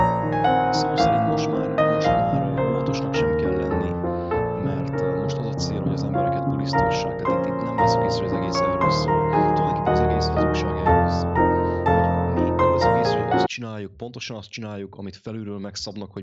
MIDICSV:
0, 0, Header, 1, 2, 480
1, 0, Start_track
1, 0, Key_signature, -5, "minor"
1, 0, Tempo, 522648
1, 914, Tempo, 543478
1, 1873, Time_signature, 4, 2, 24, 8
1, 3314, Tempo, 606673
1, 5714, Tempo, 518583
1, 9074, Tempo, 499168
1, 10514, Tempo, 482315
1, 12100, End_track
2, 0, Start_track
2, 0, Title_t, "Grand piano"
2, 0, Program_c, 0, 0
2, 0, Note_on_c, 0, 34, 59
2, 0, Note_on_c, 0, 82, 86
2, 101, Control_c, 0, 64, 127
2, 209, Note_on_c, 0, 51, 38
2, 298, Note_on_c, 0, 80, 70
2, 309, Note_off_c, 0, 82, 0
2, 407, Note_on_c, 0, 78, 85
2, 426, Note_off_c, 0, 80, 0
2, 426, Note_on_c, 0, 60, 46
2, 585, Note_off_c, 0, 51, 0
2, 681, Note_on_c, 0, 51, 42
2, 813, Note_off_c, 0, 60, 0
2, 890, Note_off_c, 0, 34, 0
2, 898, Note_on_c, 0, 77, 80
2, 901, Note_off_c, 0, 78, 0
2, 917, Note_on_c, 0, 33, 54
2, 918, Note_off_c, 0, 51, 0
2, 930, Control_c, 0, 64, 0
2, 1063, Control_c, 0, 64, 127
2, 1158, Note_on_c, 0, 51, 43
2, 1386, Note_on_c, 0, 60, 37
2, 1542, Note_off_c, 0, 51, 0
2, 1607, Note_on_c, 0, 75, 85
2, 1622, Note_on_c, 0, 51, 37
2, 1627, Note_off_c, 0, 77, 0
2, 1774, Note_off_c, 0, 60, 0
2, 1841, Note_on_c, 0, 77, 80
2, 1845, Note_off_c, 0, 33, 0
2, 1853, Note_on_c, 0, 34, 53
2, 1859, Note_off_c, 0, 75, 0
2, 1866, Note_off_c, 0, 51, 0
2, 1886, Control_c, 0, 64, 0
2, 2055, Control_c, 0, 64, 127
2, 2090, Note_on_c, 0, 49, 36
2, 2311, Note_on_c, 0, 72, 69
2, 2321, Note_on_c, 0, 58, 39
2, 2331, Note_off_c, 0, 77, 0
2, 2481, Note_off_c, 0, 49, 0
2, 2575, Note_on_c, 0, 49, 35
2, 2714, Note_off_c, 0, 58, 0
2, 2783, Note_off_c, 0, 34, 0
2, 2803, Note_off_c, 0, 72, 0
2, 2809, Note_on_c, 0, 70, 59
2, 2816, Note_off_c, 0, 49, 0
2, 2822, Note_on_c, 0, 39, 44
2, 2837, Control_c, 0, 64, 0
2, 2984, Control_c, 0, 64, 127
2, 3080, Note_on_c, 0, 61, 32
2, 3084, Note_on_c, 0, 66, 37
2, 3299, Note_off_c, 0, 61, 0
2, 3300, Note_off_c, 0, 39, 0
2, 3301, Note_off_c, 0, 66, 0
2, 3308, Note_off_c, 0, 70, 0
2, 3309, Note_on_c, 0, 69, 52
2, 3317, Note_on_c, 0, 41, 37
2, 3331, Control_c, 0, 64, 0
2, 3469, Control_c, 0, 64, 127
2, 3569, Note_on_c, 0, 60, 30
2, 3569, Note_on_c, 0, 65, 37
2, 3775, Note_off_c, 0, 69, 0
2, 3782, Note_off_c, 0, 60, 0
2, 3782, Note_off_c, 0, 65, 0
2, 3784, Note_off_c, 0, 41, 0
2, 3787, Note_on_c, 0, 69, 65
2, 3807, Note_on_c, 0, 34, 42
2, 3816, Control_c, 0, 64, 0
2, 3952, Control_c, 0, 64, 127
2, 4045, Note_on_c, 0, 49, 29
2, 4279, Note_on_c, 0, 70, 44
2, 4286, Note_off_c, 0, 69, 0
2, 4293, Note_on_c, 0, 61, 33
2, 4438, Note_off_c, 0, 49, 0
2, 4534, Note_on_c, 0, 49, 30
2, 4678, Note_off_c, 0, 61, 0
2, 4747, Note_off_c, 0, 34, 0
2, 4783, Note_on_c, 0, 41, 30
2, 4912, Note_off_c, 0, 49, 0
2, 5012, Note_on_c, 0, 49, 31
2, 5153, Note_off_c, 0, 41, 0
2, 5233, Note_on_c, 0, 77, 49
2, 5241, Note_on_c, 0, 73, 33
2, 5244, Note_on_c, 0, 65, 37
2, 5245, Note_on_c, 0, 61, 29
2, 5390, Note_off_c, 0, 49, 0
2, 5479, Note_off_c, 0, 70, 0
2, 5493, Note_on_c, 0, 49, 31
2, 5627, Note_off_c, 0, 61, 0
2, 5682, Note_off_c, 0, 73, 0
2, 5684, Note_off_c, 0, 65, 0
2, 5697, Note_off_c, 0, 77, 0
2, 5702, Note_on_c, 0, 82, 65
2, 5709, Note_on_c, 0, 77, 50
2, 5717, Note_on_c, 0, 70, 52
2, 5720, Note_off_c, 0, 49, 0
2, 5720, Note_on_c, 0, 22, 39
2, 5724, Note_on_c, 0, 34, 39
2, 5734, Control_c, 0, 64, 0
2, 5862, Control_c, 0, 64, 127
2, 6168, Note_off_c, 0, 77, 0
2, 6173, Note_off_c, 0, 70, 0
2, 6182, Note_on_c, 0, 84, 59
2, 6199, Note_off_c, 0, 82, 0
2, 6199, Note_on_c, 0, 72, 55
2, 6207, Note_on_c, 0, 53, 33
2, 6208, Note_on_c, 0, 61, 34
2, 6215, Note_on_c, 0, 65, 33
2, 6645, Note_off_c, 0, 53, 0
2, 6645, Note_off_c, 0, 72, 0
2, 6646, Note_off_c, 0, 61, 0
2, 6650, Note_off_c, 0, 65, 0
2, 6656, Note_off_c, 0, 22, 0
2, 6658, Note_off_c, 0, 34, 0
2, 6670, Note_off_c, 0, 84, 0
2, 6672, Note_on_c, 0, 82, 75
2, 6678, Note_on_c, 0, 77, 54
2, 6681, Note_on_c, 0, 70, 57
2, 6689, Note_on_c, 0, 34, 43
2, 6690, Note_on_c, 0, 22, 43
2, 7167, Note_on_c, 0, 53, 30
2, 7167, Note_on_c, 0, 61, 33
2, 7170, Note_on_c, 0, 65, 33
2, 7365, Note_off_c, 0, 77, 0
2, 7367, Note_off_c, 0, 70, 0
2, 7383, Note_on_c, 0, 85, 70
2, 7388, Note_on_c, 0, 73, 56
2, 7399, Note_off_c, 0, 82, 0
2, 7610, Note_off_c, 0, 53, 0
2, 7610, Note_off_c, 0, 61, 0
2, 7611, Note_off_c, 0, 65, 0
2, 7620, Note_off_c, 0, 22, 0
2, 7620, Note_off_c, 0, 34, 0
2, 7620, Note_off_c, 0, 73, 0
2, 7626, Note_on_c, 0, 84, 71
2, 7634, Note_off_c, 0, 85, 0
2, 7638, Note_on_c, 0, 72, 51
2, 7641, Note_on_c, 0, 27, 42
2, 7641, Note_on_c, 0, 39, 45
2, 7660, Control_c, 0, 64, 0
2, 7801, Control_c, 0, 64, 127
2, 7865, Note_off_c, 0, 72, 0
2, 7872, Note_on_c, 0, 82, 64
2, 7876, Note_off_c, 0, 84, 0
2, 7878, Note_on_c, 0, 70, 50
2, 8106, Note_off_c, 0, 70, 0
2, 8106, Note_on_c, 0, 80, 69
2, 8109, Note_on_c, 0, 68, 51
2, 8120, Note_off_c, 0, 82, 0
2, 8121, Note_on_c, 0, 54, 34
2, 8123, Note_on_c, 0, 63, 35
2, 8563, Note_off_c, 0, 68, 0
2, 8566, Note_off_c, 0, 54, 0
2, 8567, Note_off_c, 0, 63, 0
2, 8575, Note_off_c, 0, 27, 0
2, 8575, Note_off_c, 0, 39, 0
2, 8595, Note_off_c, 0, 80, 0
2, 8600, Note_on_c, 0, 78, 64
2, 8607, Note_on_c, 0, 39, 41
2, 8607, Note_on_c, 0, 66, 53
2, 8607, Note_on_c, 0, 75, 48
2, 8611, Note_on_c, 0, 27, 42
2, 9044, Note_off_c, 0, 66, 0
2, 9044, Note_off_c, 0, 75, 0
2, 9064, Note_on_c, 0, 75, 59
2, 9072, Note_on_c, 0, 70, 42
2, 9073, Note_off_c, 0, 78, 0
2, 9077, Note_on_c, 0, 54, 30
2, 9077, Note_on_c, 0, 63, 40
2, 9517, Note_off_c, 0, 54, 0
2, 9520, Note_off_c, 0, 70, 0
2, 9522, Note_off_c, 0, 63, 0
2, 9527, Note_off_c, 0, 39, 0
2, 9529, Note_off_c, 0, 27, 0
2, 9539, Note_on_c, 0, 81, 73
2, 9546, Note_on_c, 0, 69, 58
2, 9549, Note_off_c, 0, 75, 0
2, 9549, Note_on_c, 0, 77, 56
2, 9554, Note_on_c, 0, 41, 46
2, 9559, Note_on_c, 0, 29, 41
2, 9570, Control_c, 0, 64, 0
2, 9721, Control_c, 0, 64, 127
2, 9997, Note_off_c, 0, 69, 0
2, 9999, Note_off_c, 0, 77, 0
2, 10015, Note_on_c, 0, 82, 70
2, 10025, Note_on_c, 0, 70, 50
2, 10028, Note_off_c, 0, 81, 0
2, 10031, Note_on_c, 0, 53, 37
2, 10038, Note_on_c, 0, 60, 36
2, 10039, Note_on_c, 0, 63, 38
2, 10475, Note_off_c, 0, 53, 0
2, 10476, Note_off_c, 0, 70, 0
2, 10478, Note_off_c, 0, 60, 0
2, 10478, Note_off_c, 0, 63, 0
2, 10486, Note_off_c, 0, 41, 0
2, 10488, Note_off_c, 0, 29, 0
2, 10499, Note_on_c, 0, 81, 79
2, 10505, Note_off_c, 0, 82, 0
2, 10509, Note_on_c, 0, 69, 53
2, 10513, Note_on_c, 0, 29, 47
2, 10513, Note_on_c, 0, 77, 57
2, 10517, Note_on_c, 0, 41, 43
2, 11005, Note_on_c, 0, 60, 32
2, 11006, Note_on_c, 0, 53, 31
2, 11006, Note_on_c, 0, 63, 36
2, 11193, Note_off_c, 0, 69, 0
2, 11195, Note_off_c, 0, 77, 0
2, 11227, Note_on_c, 0, 84, 78
2, 11228, Note_off_c, 0, 81, 0
2, 11241, Note_on_c, 0, 72, 63
2, 11436, Note_off_c, 0, 60, 0
2, 11437, Note_off_c, 0, 53, 0
2, 11437, Note_off_c, 0, 63, 0
2, 11443, Note_off_c, 0, 29, 0
2, 11445, Note_off_c, 0, 41, 0
2, 11448, Note_on_c, 0, 82, 75
2, 11455, Note_on_c, 0, 77, 59
2, 11459, Note_off_c, 0, 72, 0
2, 11460, Note_on_c, 0, 70, 54
2, 11465, Note_on_c, 0, 22, 45
2, 11467, Note_on_c, 0, 34, 48
2, 11468, Note_off_c, 0, 84, 0
2, 11487, Control_c, 0, 64, 0
2, 11611, Control_c, 0, 64, 127
2, 11684, Note_off_c, 0, 77, 0
2, 11684, Note_on_c, 0, 80, 72
2, 11686, Note_off_c, 0, 70, 0
2, 11693, Note_on_c, 0, 68, 52
2, 11697, Note_off_c, 0, 82, 0
2, 11926, Note_off_c, 0, 68, 0
2, 11938, Note_off_c, 0, 80, 0
2, 11947, Note_on_c, 0, 78, 68
2, 11957, Note_on_c, 0, 66, 55
2, 11962, Note_on_c, 0, 53, 36
2, 11965, Note_on_c, 0, 58, 37
2, 11968, Note_on_c, 0, 61, 43
2, 12100, Note_off_c, 0, 22, 0
2, 12100, Note_off_c, 0, 34, 0
2, 12100, Note_off_c, 0, 53, 0
2, 12100, Note_off_c, 0, 58, 0
2, 12100, Note_off_c, 0, 61, 0
2, 12100, Note_off_c, 0, 66, 0
2, 12100, Note_off_c, 0, 78, 0
2, 12100, End_track
0, 0, End_of_file